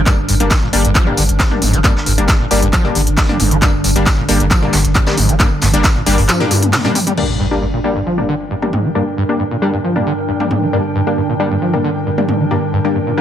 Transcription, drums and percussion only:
0.06 kick, clap, closed hi-hat, tambourine
0.29 open hi-hat, tambourine
0.40 closed hi-hat
0.51 kick, snare, clap, closed hi-hat, tambourine
0.73 open hi-hat, tambourine
0.85 closed hi-hat
0.95 kick, clap, closed hi-hat, tambourine
1.17 open hi-hat, tambourine
1.29 closed hi-hat
1.40 kick, snare, clap, closed hi-hat, tambourine
1.51 mid tom
1.62 mid tom, open hi-hat, tambourine
1.73 closed hi-hat
1.84 kick, clap, closed hi-hat, tambourine
1.96 snare
2.06 open hi-hat, tambourine
2.18 closed hi-hat
2.28 kick, snare, clap, closed hi-hat, tambourine
2.51 open hi-hat, tambourine
2.62 closed hi-hat
2.73 kick, clap, closed hi-hat, tambourine
2.84 closed hi-hat
2.95 open hi-hat, tambourine
3.07 closed hi-hat
3.17 kick, snare, clap, closed hi-hat, open hi-hat
3.29 closed hi-hat, mid tom
3.40 mid tom, open hi-hat, tambourine
3.51 closed hi-hat
3.62 kick, clap, closed hi-hat, tambourine
3.84 open hi-hat, tambourine
3.96 closed hi-hat
4.06 kick, snare, clap, closed hi-hat, tambourine
4.29 open hi-hat, tambourine
4.40 closed hi-hat
4.51 kick, clap, closed hi-hat, tambourine
4.73 snare, open hi-hat, tambourine
4.85 closed hi-hat
4.95 kick, clap, closed hi-hat, tambourine
5.07 snare, mid tom, tambourine
5.17 mid tom, open hi-hat, tambourine
5.29 closed hi-hat
5.40 kick, clap, closed hi-hat, tambourine
5.61 snare, mid tom, open hi-hat, tambourine
5.74 closed hi-hat
5.84 kick, snare, clap, closed hi-hat, tambourine
6.06 open hi-hat, tambourine
6.18 open hi-hat
6.29 clap, closed hi-hat, high tom, tambourine
6.40 closed hi-hat, high tom
6.51 open hi-hat, high tom, tambourine
6.62 closed hi-hat, mid tom
6.73 snare, clap, closed hi-hat, open hi-hat, mid tom
6.85 closed hi-hat, mid tom
6.95 mid tom, open hi-hat, tambourine
7.07 closed hi-hat, mid tom
7.17 crash
8.62 mid tom
8.73 mid tom
10.40 mid tom
10.51 mid tom
12.18 mid tom
12.29 mid tom

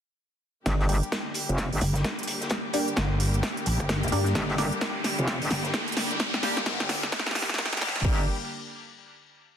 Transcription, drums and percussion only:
0.66 kick, snare, closed hi-hat
0.81 closed hi-hat
0.89 closed hi-hat, open hi-hat
1.03 closed hi-hat
1.12 kick, snare, closed hi-hat
1.34 closed hi-hat, open hi-hat
1.49 closed hi-hat
1.58 kick, snare, closed hi-hat
1.73 open hi-hat
1.81 closed hi-hat, open hi-hat
1.95 snare, closed hi-hat
2.04 kick, snare, closed hi-hat
2.19 closed hi-hat
2.23 closed hi-hat
2.27 closed hi-hat, open hi-hat
2.41 snare, closed hi-hat
2.49 kick, snare, closed hi-hat
2.73 closed hi-hat, open hi-hat
2.88 closed hi-hat
2.96 kick, snare, closed hi-hat
3.20 closed hi-hat, open hi-hat
3.34 closed hi-hat
3.43 kick, snare, closed hi-hat
3.57 closed hi-hat
3.66 closed hi-hat, open hi-hat
3.80 kick, closed hi-hat
3.89 kick, snare, closed hi-hat
4.03 closed hi-hat
4.08 closed hi-hat
4.12 closed hi-hat, open hi-hat
4.26 snare, closed hi-hat
4.35 kick, snare, closed hi-hat
4.49 closed hi-hat
4.58 snare, closed hi-hat, open hi-hat
4.72 closed hi-hat
4.81 kick, snare, closed hi-hat
5.04 snare, closed hi-hat, open hi-hat
5.19 closed hi-hat
5.28 kick, snare, closed hi-hat
5.42 open hi-hat
5.51 snare, closed hi-hat, open hi-hat
5.65 snare, closed hi-hat
5.74 kick, snare, closed hi-hat
5.88 closed hi-hat
5.92 closed hi-hat
5.97 snare, closed hi-hat, open hi-hat
6.11 snare, closed hi-hat
6.19 kick, snare, closed hi-hat
6.34 snare
6.43 snare, closed hi-hat, open hi-hat
6.57 snare, closed hi-hat
6.66 kick, snare, closed hi-hat
6.80 snare
6.89 snare, closed hi-hat, open hi-hat
7.03 snare, closed hi-hat
7.12 kick, snare, closed hi-hat
7.19 snare
7.26 snare, closed hi-hat
7.31 snare
7.35 snare, closed hi-hat, open hi-hat
7.42 snare
7.49 kick, snare
7.54 snare
7.58 kick, snare, closed hi-hat
7.66 snare
7.73 snare, closed hi-hat
7.77 snare, closed hi-hat
7.81 snare, closed hi-hat, open hi-hat
7.89 snare
7.96 snare, closed hi-hat
8.00 snare
8.04 kick, crash

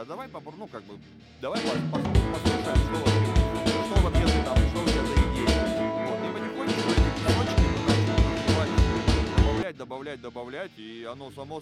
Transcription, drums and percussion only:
1.55 snare
1.65 snare
1.75 high tom
1.95 mid tom
2.05 floor tom
2.15 kick, closed hi-hat
2.34 closed hi-hat
2.45 snare, closed hi-hat
2.64 closed hi-hat
2.75 kick, closed hi-hat
2.94 closed hi-hat
3.06 snare, closed hi-hat
3.25 closed hi-hat
3.36 kick, closed hi-hat
3.55 closed hi-hat
3.66 snare, closed hi-hat
3.85 closed hi-hat
3.96 kick, closed hi-hat
4.15 kick, closed hi-hat
4.26 snare, closed hi-hat
4.45 closed hi-hat
4.56 kick, closed hi-hat
4.75 closed hi-hat
4.86 snare, closed hi-hat
5.05 snare, closed hi-hat
5.16 kick, closed hi-hat
5.35 closed hi-hat
5.47 snare, closed hi-hat
5.66 closed hi-hat
6.67 snare
6.77 snare
6.87 snare
6.97 kick, ride
7.16 snare, ride
7.28 snare, ride
7.46 ride
7.58 kick, ride
7.77 ride
7.88 snare, ride
8.07 ride
8.18 kick, ride
8.36 snare, ride
8.47 snare, ride
8.66 ride
8.78 kick, ride
8.96 ride
9.08 kick, snare, ride
9.26 ride
9.38 kick, ride
9.57 ride

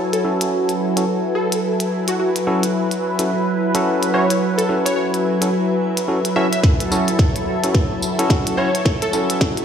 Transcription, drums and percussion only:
0.13 closed hi-hat
0.41 closed hi-hat
0.69 closed hi-hat
0.97 closed hi-hat
1.52 closed hi-hat
1.80 closed hi-hat
2.08 closed hi-hat
2.36 closed hi-hat
2.63 closed hi-hat
2.91 closed hi-hat
3.19 closed hi-hat
3.75 closed hi-hat
4.03 closed hi-hat
4.30 closed hi-hat
4.59 closed hi-hat
4.86 closed hi-hat
5.14 closed hi-hat
5.42 closed hi-hat
5.97 closed hi-hat
6.25 closed hi-hat
6.53 closed hi-hat
6.63 kick, snare
6.80 closed hi-hat
6.92 tambourine
7.08 closed hi-hat
7.19 kick, snare
7.36 closed hi-hat
7.64 closed hi-hat
7.75 kick, snare
8.02 tambourine
8.19 closed hi-hat
8.30 kick, snare
8.47 closed hi-hat
8.75 closed hi-hat
8.85 kick, snare
9.02 closed hi-hat
9.13 tambourine
9.30 closed hi-hat
9.41 kick, snare
9.57 closed hi-hat

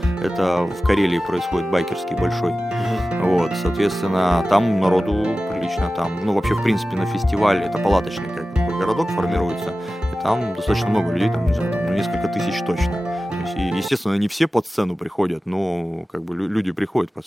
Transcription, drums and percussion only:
0.04 calabash thump
0.18 calabash click
0.57 calabash click
0.71 calabash click
0.84 calabash thump
1.25 calabash click
1.51 calabash thump
1.79 calabash click
1.91 calabash click
2.18 calabash thump
2.32 calabash click
2.45 calabash click
2.59 calabash click
2.85 calabash click
2.99 calabash thump
3.39 calabash click
3.66 calabash thump
3.91 calabash click
4.19 calabash click
4.31 calabash thump
4.45 calabash click
4.85 calabash click
4.99 calabash click
5.11 calabash thump
5.52 calabash click
5.79 calabash thump
6.05 calabash click
6.18 calabash click
6.44 calabash thump
6.58 calabash click
6.97 calabash click
7.11 calabash click
7.24 calabash thump
7.64 calabash click
7.91 calabash thump
8.18 calabash click
8.29 calabash click
8.56 calabash thump
8.70 calabash click
9.09 calabash click
9.22 calabash click
9.35 calabash thump
10.03 calabash thump
10.28 calabash click
10.41 calabash click
10.67 calabash thump
10.82 calabash click
10.95 calabash click
11.34 calabash click
11.47 calabash thump
11.61 calabash click
11.88 calabash click
12.00 calabash click
12.14 calabash thump, calabash click
12.27 calabash click
12.41 calabash click
12.68 calabash click
12.81 calabash thump
12.94 calabash click
13.33 calabash click
13.46 calabash click
13.58 calabash thump

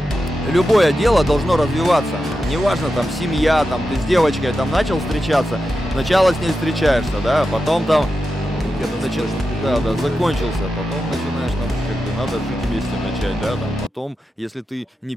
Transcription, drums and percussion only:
0.11 kick, ride bell
0.59 snare
0.69 snare, ride bell
1.05 kick
1.27 kick, ride bell
1.85 snare, ride bell
2.23 snare
2.32 floor tom
2.43 kick, crash
2.79 ride
2.92 snare
3.02 snare, ride
3.38 kick, snare, ride
3.59 ride
3.95 kick, ride
4.17 snare, ride
4.54 ride
4.65 snare
4.75 kick, ride
5.11 kick, ride
5.32 snare, ride
5.69 kick, crash
5.91 kick
6.28 ride
6.48 snare, ride
6.86 kick, ride
6.98 snare
7.07 kick, crash
7.44 ride
7.66 snare, ride
8.02 kick, ride
8.24 ride
8.61 kick, ride
8.83 snare, ride
9.19 ride
9.31 snare
9.40 kick, ride
9.76 kick, ride
9.88 snare
9.98 snare, ride
10.34 kick, crash
10.55 kick
10.91 ride
11.12 snare, ride
11.48 kick, ride
11.61 snare
11.70 kick, crash
12.06 ride
12.27 snare, ride
12.63 kick, snare, ride
12.85 ride
13.21 kick, ride
13.43 snare, ride
13.79 ride

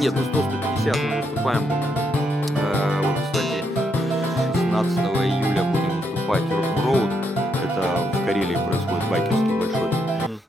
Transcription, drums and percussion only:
0.03 pandeiro
0.16 pandeiro
0.33 pandeiro
0.50 pandeiro
0.62 pandeiro
0.76 pandeiro
0.94 pandeiro
1.10 pandeiro
1.22 pandeiro
1.36 pandeiro
1.54 pandeiro
1.70 pandeiro
1.82 pandeiro
1.96 pandeiro
2.14 pandeiro
2.30 pandeiro
2.43 pandeiro
2.56 pandeiro
2.74 pandeiro
2.89 pandeiro
3.02 pandeiro
3.16 pandeiro
3.33 pandeiro
3.49 pandeiro
3.62 pandeiro
3.76 pandeiro
3.94 pandeiro
4.10 pandeiro
4.24 pandeiro
4.37 pandeiro
4.54 pandeiro
4.71 pandeiro
4.84 pandeiro
4.97 pandeiro
5.15 pandeiro
5.30 pandeiro
5.42 pandeiro
5.56 pandeiro
5.74 pandeiro
5.90 pandeiro
6.02 pandeiro
6.16 pandeiro
6.34 pandeiro
6.50 pandeiro
6.63 pandeiro
6.77 pandeiro
6.94 pandeiro
7.10 pandeiro
7.23 pandeiro
7.36 pandeiro
7.54 pandeiro
7.69 pandeiro
7.82 pandeiro
7.96 pandeiro
8.13 pandeiro
8.29 pandeiro
8.41 pandeiro
8.55 pandeiro
8.72 pandeiro
8.88 pandeiro
9.01 pandeiro
9.14 pandeiro
9.31 pandeiro
9.48 pandeiro
9.61 pandeiro
9.74 pandeiro
9.92 pandeiro
10.07 pandeiro
10.20 pandeiro

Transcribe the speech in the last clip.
Нет, ну 100-150 мы выступаем. Э, вот, кстати, 16 июля будем выступать Рок-н-Роуд. Это в Карелии происходит байкерский большой. Мгм.